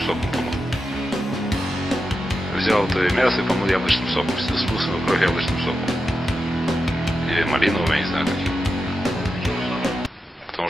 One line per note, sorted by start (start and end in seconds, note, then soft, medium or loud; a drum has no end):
0.00 0.12 E2 loud
0.00 0.12 B2 loud
0.00 0.11 E3 loud
0.00 0.12 E3 loud
0.00 0.12 G#3 loud
0.00 0.12 B3 loud
0.00 0.13 E4 loud
0.12 0.25 E1 medium
0.12 0.31 E2 medium
0.12 0.31 B2 medium
0.12 0.32 E3 medium
0.12 0.33 G#3 medium
0.12 0.33 B3 medium
0.12 0.33 E4 medium
0.23 kick medium
0.32 0.45 E1 medium
0.32 0.51 E2 medium
0.32 0.51 B2 loud
0.32 0.51 E3 loud
0.32 0.52 E3 medium
0.32 0.52 G#3 medium
0.32 0.52 B3 loud
0.32 0.52 E4 loud
0.32 snare loud
0.32 open hi-hat medium
0.53 0.65 E1 medium
0.53 0.70 E2 medium
0.53 0.71 B2 medium
0.53 0.71 E3 medium
0.53 0.71 G#3 medium
0.53 0.71 B3 medium
0.53 0.71 E4 medium
0.53 kick medium
0.72 0.84 C#2 medium
0.72 0.91 C#3 medium
0.72 0.91 G#3 medium
0.72 0.92 G#3 medium
0.72 0.92 B3 medium
0.72 0.91 C#4 medium
0.72 0.92 F4 medium
0.72 kick loud
0.72 open hi-hat medium
0.92 1.05 C#2 medium
0.92 1.10 C#3 medium
0.92 1.12 C#3 medium
0.92 1.11 G#3 loud
0.92 1.13 G#3 loud
0.92 1.12 B3 medium
0.92 1.11 C#4 loud
0.92 1.13 F4 loud
1.12 1.25 C#2 medium
1.12 1.30 C#3 medium
1.12 1.31 C#3 medium
1.12 1.30 G#3 medium
1.12 1.32 G#3 medium
1.12 1.32 B3 medium
1.12 1.32 F4 medium
1.12 snare loud
1.12 open hi-hat medium
1.32 1.44 G#2 medium
1.32 1.50 C#3 medium
1.32 1.50 G#3 medium
1.32 1.51 G#3 medium
1.32 1.51 B3 medium
1.32 1.51 F4 medium
1.32 snare medium
1.52 1.66 F#1 loud
1.52 2.50 F#2 medium
1.52 2.10 F#2 medium
1.52 2.50 C#3 loud
1.52 2.11 C#3 loud
1.52 2.49 F#3 loud
1.52 2.11 F#3 loud
1.52 2.10 A#3 medium
1.52 2.10 C#4 loud
1.52 2.10 F#4 loud
1.52 kick loud
1.52 crash loud
1.52 crash medium
1.71 1.86 F#1 medium
1.91 2.06 F#1 medium
1.91 snare loud
1.91 crash medium
2.10 2.26 C#2 medium
2.10 3.10 F#2 medium
2.10 3.09 C#3 medium
2.10 3.09 F#3 medium
2.10 3.09 A#3 medium
2.10 3.09 C#4 medium
2.10 3.08 F#4 loud
2.10 kick medium
2.30 2.45 F#1 medium
2.30 kick loud
2.30 crash medium
2.50 2.66 F#1 loud
2.50 2.69 F#2 medium
2.50 2.69 C#3 medium
2.50 2.69 F#3 medium
2.70 3.00 A#1 medium
2.70 3.09 F#2 medium
2.70 3.09 C#3 medium
2.70 3.10 F#3 medium
2.70 snare loud
2.70 crash medium
2.90 kick medium
3.10 3.39 B1 loud
3.10 3.68 B2 loud
3.10 4.08 B2 medium
3.10 3.68 F#3 loud
3.10 4.08 F#3 loud
3.10 3.70 B3 loud
3.10 4.08 B3 loud
3.10 3.68 D#4 loud
3.10 kick loud
3.10 crash medium
3.50 3.65 B1 medium
3.50 snare loud
3.50 crash medium
3.69 3.84 B1 medium
3.69 4.67 B2 medium
3.69 4.68 F#3 medium
3.69 4.69 B3 medium
3.69 4.67 D#4 medium
3.69 kick medium
3.89 4.04 B1 medium
3.89 kick loud
3.89 crash medium
4.08 4.24 D#2 medium
4.08 4.28 B2 medium
4.08 4.28 F#3 medium
4.08 4.30 B3 loud
4.28 4.43 F#2 medium
4.28 4.67 B2 medium
4.28 4.68 F#3 medium
4.28 7.80 B3 medium
4.28 snare loud
4.28 crash medium
4.48 4.63 F#2 medium
4.48 kick medium
4.68 4.83 E1 loud
4.68 5.66 E2 loud
4.68 5.67 B2 loud
4.68 5.29 E3 medium
4.68 5.68 E3 loud
4.68 5.28 G#3 medium
4.68 5.28 B3 loud
4.68 5.27 E4 loud
4.68 kick loud
4.68 crash medium
4.89 5.04 E1 medium
5.08 5.24 E1 medium
5.08 snare loud
5.08 crash medium
5.26 5.43 B1 medium
5.26 6.26 E2 medium
5.26 6.26 B2 medium
5.26 6.25 E3 medium
5.26 6.27 G#3 medium
5.26 6.27 B3 medium
5.26 6.26 E4 medium
5.26 kick medium
5.30 6.25 E3 medium
5.48 5.63 E1 medium
5.48 kick loud
5.48 crash medium
5.68 5.83 E1 loud
5.68 5.87 E2 medium
5.68 5.87 B2 medium
5.68 5.87 E3 loud
5.87 6.17 E1 medium
5.87 6.27 E2 medium
5.87 6.27 B2 medium
5.87 6.28 E3 medium
5.87 snare loud
5.87 crash medium
6.08 kick medium
6.26 6.57 E1 loud
6.26 7.27 E2 medium
6.26 7.27 B2 loud
6.26 6.85 E3 medium
6.26 6.86 G#3 loud
6.26 6.86 B3 loud
6.26 6.85 E4 loud
6.26 kick loud
6.26 crash medium
6.31 7.27 E3 loud
6.68 6.83 E1 medium
6.68 snare loud
6.68 crash medium
6.87 7.02 E1 medium
6.87 7.86 E2 medium
6.87 7.86 B2 medium
6.87 7.85 E3 medium
6.87 7.86 G#3 medium
6.87 7.85 B3 medium
6.87 7.85 E4 loud
6.87 kick medium
7.07 7.22 E1 medium
7.07 kick loud
7.07 crash medium
7.28 7.43 G#1 medium
7.28 7.47 E2 medium
7.28 7.47 B2 medium
7.28 7.46 E3 medium
7.47 7.62 B1 medium
7.47 7.85 E2 medium
7.47 7.87 B2 medium
7.47 7.87 E3 medium
7.47 snare medium
7.67 7.82 F1 medium
7.67 snare medium
7.85 8.02 F#1 loud
7.85 8.44 F#2 loud
7.85 8.84 F#2 medium
7.85 8.44 C#3 loud
7.85 8.85 C#3 loud
7.85 8.46 F#3 medium
7.85 8.85 F#3 loud
7.85 8.45 A#3 loud
7.85 8.44 C#4 loud
7.85 kick loud
7.85 crash medium
8.09 8.23 F#1 medium
8.27 8.42 F#1 medium
8.27 snare loud
8.27 crash medium
8.45 8.61 C#2 medium
8.45 9.45 F#2 medium
8.45 9.45 C#3 medium
8.45 9.44 F#3 medium
8.45 9.44 A#3 medium
8.45 9.44 C#4 medium
8.45 kick medium
8.65 8.81 F#1 medium
8.65 kick loud
8.65 crash medium
8.85 9.00 F#1 loud
8.85 9.04 F#2 medium
8.85 9.05 C#3 medium
8.85 9.05 F#3 medium
9.04 9.34 A#1 loud
9.04 9.44 F#2 medium
9.04 9.44 C#3 medium
9.04 9.45 F#3 medium
9.04 snare loud
9.04 crash medium
9.26 kick medium
9.45 9.74 B1 loud
9.45 10.04 B2 medium
9.45 10.06 B2 medium
9.45 10.04 F#3 loud
9.45 10.06 F#3 loud
9.45 10.04 B3 loud
9.45 10.06 B3 loud
9.45 10.03 D#4 loud
9.45 kick loud
9.45 crash medium
9.84 10.00 B1 medium
9.84 snare loud
9.84 crash medium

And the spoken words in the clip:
соком помыл. Взял это мясо и помыл яблочным соком. Смыл свою кровь яблочным соком. Или малиновым, я не знаю каким. Ну, почему? Потому